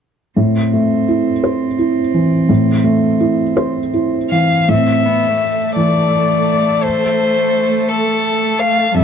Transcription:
0, 0, Header, 1, 5, 480
1, 0, Start_track
1, 0, Key_signature, 0, "minor"
1, 0, Tempo, 709220
1, 249, Time_signature, 6, 3, 24, 8
1, 2165, Tempo, 737101
1, 3605, Tempo, 706714
1, 6066, End_track
2, 0, Start_track
2, 0, Title_t, "Violin"
2, 0, Program_c, 0, 40
2, 2884, Note_on_c, 0, 77, 59
2, 3134, Note_on_c, 0, 76, 50
2, 3144, Note_off_c, 0, 77, 0
2, 3840, Note_off_c, 0, 76, 0
2, 3844, Note_on_c, 0, 74, 58
2, 4574, Note_on_c, 0, 72, 69
2, 4584, Note_off_c, 0, 74, 0
2, 5287, Note_on_c, 0, 69, 58
2, 5297, Note_off_c, 0, 72, 0
2, 5766, Note_on_c, 0, 77, 64
2, 5776, Note_off_c, 0, 69, 0
2, 6005, Note_on_c, 0, 76, 68
2, 6015, Note_off_c, 0, 77, 0
2, 6066, Note_off_c, 0, 76, 0
2, 6066, End_track
3, 0, Start_track
3, 0, Title_t, "Ambient pad"
3, 0, Program_c, 1, 92
3, 3137, Note_on_c, 1, 57, 54
3, 3137, Note_on_c, 1, 69, 52
3, 5979, Note_off_c, 1, 57, 0
3, 5979, Note_off_c, 1, 69, 0
3, 6006, Note_on_c, 1, 57, 57
3, 6008, Note_on_c, 1, 65, 58
3, 6010, Note_on_c, 1, 69, 59
3, 6066, Note_off_c, 1, 57, 0
3, 6066, Note_off_c, 1, 65, 0
3, 6066, Note_off_c, 1, 69, 0
3, 6066, End_track
4, 0, Start_track
4, 0, Title_t, "Cello"
4, 0, Program_c, 2, 42
4, 263, Note_on_c, 2, 60, 36
4, 2981, Note_off_c, 2, 60, 0
4, 3132, Note_on_c, 2, 60, 40
4, 3369, Note_on_c, 2, 59, 46
4, 3379, Note_off_c, 2, 60, 0
4, 3604, Note_off_c, 2, 59, 0
4, 3607, Note_on_c, 2, 57, 42
4, 5980, Note_off_c, 2, 57, 0
4, 6009, Note_on_c, 2, 55, 50
4, 6066, Note_off_c, 2, 55, 0
4, 6066, End_track
5, 0, Start_track
5, 0, Title_t, "Felt piano"
5, 0, Program_c, 3, 0
5, 247, Note_on_c, 3, 45, 38
5, 363, Control_c, 3, 64, 127
5, 495, Note_on_c, 3, 57, 31
5, 733, Note_on_c, 3, 64, 32
5, 879, Note_off_c, 3, 57, 0
5, 972, Note_on_c, 3, 72, 38
5, 1116, Note_off_c, 3, 64, 0
5, 1208, Note_on_c, 3, 64, 35
5, 1352, Note_off_c, 3, 72, 0
5, 1449, Note_on_c, 3, 52, 37
5, 1588, Note_off_c, 3, 64, 0
5, 1655, Note_off_c, 3, 45, 0
5, 1686, Note_on_c, 3, 45, 48
5, 1695, Control_c, 3, 64, 0
5, 1823, Control_c, 3, 64, 127
5, 1827, Note_off_c, 3, 52, 0
5, 1922, Note_on_c, 3, 57, 38
5, 2167, Note_on_c, 3, 64, 43
5, 2307, Note_off_c, 3, 57, 0
5, 2405, Note_on_c, 3, 72, 47
5, 2546, Note_off_c, 3, 64, 0
5, 2645, Note_on_c, 3, 64, 39
5, 2792, Note_off_c, 3, 72, 0
5, 2893, Note_on_c, 3, 52, 32
5, 3041, Note_off_c, 3, 64, 0
5, 3110, Note_off_c, 3, 45, 0
5, 3132, Note_on_c, 3, 45, 36
5, 3136, Note_off_c, 3, 52, 0
5, 3148, Control_c, 3, 64, 0
5, 3238, Control_c, 3, 64, 127
5, 3843, Note_on_c, 3, 52, 35
5, 4545, Note_off_c, 3, 45, 0
5, 4587, Control_c, 3, 64, 0
5, 4697, Control_c, 3, 64, 127
5, 6003, Note_on_c, 3, 41, 48
5, 6005, Note_off_c, 3, 52, 0
5, 6019, Control_c, 3, 64, 0
5, 6066, Note_off_c, 3, 41, 0
5, 6066, End_track
0, 0, End_of_file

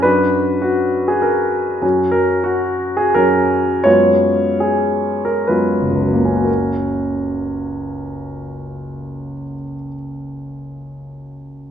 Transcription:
0, 0, Header, 1, 2, 480
1, 0, Start_track
1, 0, Key_signature, 6, "major"
1, 0, Tempo, 598802
1, 43, Time_signature, 3, 2, 24, 8
1, 1962, Tempo, 703400
1, 2922, Tempo, 758534
1, 3402, Tempo, 881057
1, 3882, Tempo, 969305
1, 4362, Tempo, 853485
1, 4842, Tempo, 900901
1, 6282, Tempo, 864553
1, 7218, End_track
2, 0, Start_track
2, 0, Title_t, "Grand piano"
2, 0, Program_c, 0, 0
2, 0, Control_c, 0, 64, 127
2, 20, Note_on_c, 0, 71, 68
2, 29, Note_on_c, 0, 42, 41
2, 30, Note_on_c, 0, 54, 34
2, 34, Note_on_c, 0, 62, 34
2, 39, Note_on_c, 0, 66, 31
2, 59, Control_c, 0, 64, 0
2, 172, Control_c, 0, 64, 127
2, 483, Note_off_c, 0, 66, 0
2, 495, Note_on_c, 0, 66, 54
2, 507, Note_off_c, 0, 71, 0
2, 857, Note_off_c, 0, 66, 0
2, 864, Note_on_c, 0, 68, 55
2, 977, Note_on_c, 0, 70, 55
2, 986, Note_off_c, 0, 68, 0
2, 1426, Note_off_c, 0, 42, 0
2, 1426, Note_off_c, 0, 54, 0
2, 1428, Note_off_c, 0, 62, 0
2, 1456, Note_on_c, 0, 42, 43
2, 1459, Note_off_c, 0, 70, 0
2, 1459, Note_on_c, 0, 54, 34
2, 1461, Note_on_c, 0, 61, 34
2, 1466, Note_on_c, 0, 66, 35
2, 1481, Control_c, 0, 64, 0
2, 1614, Control_c, 0, 64, 127
2, 1695, Note_on_c, 0, 70, 58
2, 1942, Note_off_c, 0, 66, 0
2, 1954, Note_on_c, 0, 66, 57
2, 1958, Note_off_c, 0, 70, 0
2, 2316, Note_off_c, 0, 66, 0
2, 2317, Note_on_c, 0, 68, 59
2, 2409, Note_off_c, 0, 42, 0
2, 2411, Note_off_c, 0, 54, 0
2, 2412, Note_off_c, 0, 61, 0
2, 2437, Note_on_c, 0, 70, 65
2, 2438, Note_off_c, 0, 68, 0
2, 2442, Note_on_c, 0, 42, 41
2, 2444, Note_on_c, 0, 54, 34
2, 2448, Note_on_c, 0, 66, 34
2, 2449, Note_on_c, 0, 61, 33
2, 2910, Note_off_c, 0, 42, 0
2, 2910, Note_on_c, 0, 73, 70
2, 2911, Note_off_c, 0, 54, 0
2, 2913, Note_off_c, 0, 61, 0
2, 2913, Note_off_c, 0, 66, 0
2, 2920, Note_on_c, 0, 42, 43
2, 2921, Note_on_c, 0, 56, 32
2, 2922, Note_off_c, 0, 70, 0
2, 2923, Note_on_c, 0, 59, 34
2, 2923, Note_on_c, 0, 65, 34
2, 2935, Control_c, 0, 64, 0
2, 3078, Control_c, 0, 64, 127
2, 3395, Note_on_c, 0, 68, 56
2, 3397, Note_off_c, 0, 73, 0
2, 3748, Note_on_c, 0, 70, 53
2, 3752, Note_off_c, 0, 68, 0
2, 3860, Note_off_c, 0, 42, 0
2, 3860, Note_off_c, 0, 56, 0
2, 3861, Note_off_c, 0, 59, 0
2, 3861, Note_off_c, 0, 65, 0
2, 3870, Note_on_c, 0, 71, 50
2, 3877, Note_on_c, 0, 42, 36
2, 3879, Note_off_c, 0, 70, 0
2, 3882, Note_on_c, 0, 56, 28
2, 3882, Note_on_c, 0, 59, 28
2, 3884, Note_on_c, 0, 65, 30
2, 4039, Note_on_c, 0, 30, 33
2, 4089, Note_on_c, 0, 37, 27
2, 4146, Note_on_c, 0, 54, 28
2, 4199, Note_on_c, 0, 58, 29
2, 4257, Note_on_c, 0, 61, 30
2, 4310, Note_on_c, 0, 66, 29
2, 4346, Note_off_c, 0, 42, 0
2, 4348, Note_off_c, 0, 56, 0
2, 4348, Note_off_c, 0, 59, 0
2, 4349, Note_off_c, 0, 65, 0
2, 4354, Note_on_c, 0, 70, 36
2, 4357, Note_off_c, 0, 71, 0
2, 4379, Control_c, 0, 64, 0
2, 4496, Control_c, 0, 64, 127
2, 5903, Note_off_c, 0, 30, 0
2, 5957, Note_off_c, 0, 37, 0
2, 6019, Note_off_c, 0, 54, 0
2, 6075, Note_off_c, 0, 58, 0
2, 6137, Note_off_c, 0, 61, 0
2, 6195, Note_off_c, 0, 66, 0
2, 6242, Note_off_c, 0, 70, 0
2, 7218, End_track
0, 0, End_of_file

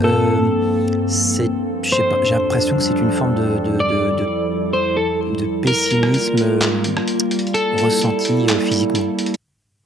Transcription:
0, 0, Header, 1, 4, 480
1, 0, Start_track
1, 0, Tempo, 468750
1, 47, Time_signature, 4, 2, 24, 8
1, 9591, End_track
2, 0, Start_track
2, 0, Title_t, "Clean electric guitar"
2, 0, Program_c, 0, 27
2, 43, Note_on_c, 0, 69, 108
2, 1924, Note_off_c, 0, 69, 0
2, 1969, Note_on_c, 0, 72, 104
2, 3847, Note_off_c, 0, 72, 0
2, 3892, Note_on_c, 0, 74, 107
2, 4809, Note_off_c, 0, 74, 0
2, 4847, Note_on_c, 0, 72, 86
2, 5075, Note_off_c, 0, 72, 0
2, 5085, Note_on_c, 0, 69, 68
2, 5314, Note_off_c, 0, 69, 0
2, 5810, Note_on_c, 0, 70, 112
2, 7688, Note_off_c, 0, 70, 0
2, 7724, Note_on_c, 0, 69, 114
2, 9591, Note_off_c, 0, 69, 0
2, 9591, End_track
3, 0, Start_track
3, 0, Title_t, "Ambient pad"
3, 0, Program_c, 1, 92
3, 0, Note_on_c, 1, 43, 76
3, 0, Note_on_c, 1, 53, 69
3, 0, Note_on_c, 1, 58, 70
3, 0, Note_on_c, 1, 60, 73
3, 47, Note_on_c, 1, 69, 88
3, 1926, Note_off_c, 1, 53, 0
3, 1928, Note_off_c, 1, 58, 0
3, 1928, Note_off_c, 1, 60, 0
3, 1929, Note_off_c, 1, 43, 0
3, 1948, Note_off_c, 1, 69, 0
3, 1968, Note_on_c, 1, 41, 79
3, 1968, Note_on_c, 1, 53, 74
3, 1968, Note_on_c, 1, 55, 71
3, 1968, Note_on_c, 1, 69, 89
3, 1969, Note_on_c, 1, 62, 74
3, 3869, Note_off_c, 1, 62, 0
3, 3887, Note_on_c, 1, 64, 69
3, 5769, Note_off_c, 1, 41, 0
3, 5769, Note_off_c, 1, 53, 0
3, 5769, Note_off_c, 1, 55, 0
3, 5769, Note_off_c, 1, 69, 0
3, 5788, Note_off_c, 1, 64, 0
3, 5806, Note_on_c, 1, 55, 76
3, 5806, Note_on_c, 1, 65, 85
3, 5807, Note_on_c, 1, 58, 74
3, 7707, Note_off_c, 1, 65, 0
3, 7727, Note_on_c, 1, 64, 84
3, 9591, Note_off_c, 1, 55, 0
3, 9591, Note_off_c, 1, 58, 0
3, 9591, Note_off_c, 1, 64, 0
3, 9591, End_track
4, 0, Start_track
4, 0, Title_t, "Drums"
4, 5806, Note_on_c, 9, 42, 81
4, 5909, Note_off_c, 9, 42, 0
4, 6047, Note_on_c, 9, 42, 68
4, 6150, Note_off_c, 9, 42, 0
4, 6174, Note_on_c, 9, 37, 87
4, 6277, Note_off_c, 9, 37, 0
4, 6287, Note_on_c, 9, 42, 73
4, 6390, Note_off_c, 9, 42, 0
4, 6528, Note_on_c, 9, 42, 69
4, 6630, Note_off_c, 9, 42, 0
4, 6766, Note_on_c, 9, 42, 71
4, 6775, Note_on_c, 9, 39, 95
4, 6868, Note_off_c, 9, 42, 0
4, 6877, Note_off_c, 9, 39, 0
4, 7008, Note_on_c, 9, 42, 74
4, 7110, Note_off_c, 9, 42, 0
4, 7134, Note_on_c, 9, 37, 95
4, 7236, Note_off_c, 9, 37, 0
4, 7245, Note_on_c, 9, 42, 79
4, 7348, Note_off_c, 9, 42, 0
4, 7487, Note_on_c, 9, 42, 69
4, 7566, Note_off_c, 9, 42, 0
4, 7566, Note_on_c, 9, 42, 55
4, 7647, Note_off_c, 9, 42, 0
4, 7647, Note_on_c, 9, 42, 38
4, 7727, Note_off_c, 9, 42, 0
4, 7727, Note_on_c, 9, 42, 82
4, 7829, Note_off_c, 9, 42, 0
4, 7966, Note_on_c, 9, 42, 70
4, 8069, Note_off_c, 9, 42, 0
4, 8207, Note_on_c, 9, 42, 79
4, 8309, Note_off_c, 9, 42, 0
4, 8448, Note_on_c, 9, 42, 70
4, 8550, Note_off_c, 9, 42, 0
4, 8685, Note_on_c, 9, 42, 76
4, 8694, Note_on_c, 9, 39, 102
4, 8787, Note_off_c, 9, 42, 0
4, 8796, Note_off_c, 9, 39, 0
4, 8925, Note_on_c, 9, 42, 69
4, 9027, Note_off_c, 9, 42, 0
4, 9164, Note_on_c, 9, 42, 83
4, 9266, Note_off_c, 9, 42, 0
4, 9406, Note_on_c, 9, 42, 69
4, 9486, Note_off_c, 9, 42, 0
4, 9486, Note_on_c, 9, 42, 56
4, 9588, Note_off_c, 9, 42, 0
4, 9591, End_track
0, 0, End_of_file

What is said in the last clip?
euh, c'est, j'ai l'impression que c'est une forme de, de, pessimisme euh, ressenti euh, physiquement.